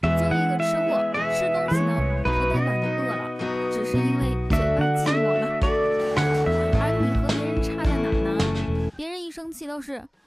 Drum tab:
HH |----------------|----------------|x---x---x---x---|x---x---x---x---|
SD |----------------|----------------|----r-------r---|----o-------oo--|
BD |----------------|----------------|o-------o-------|o--o--o-o-o-----|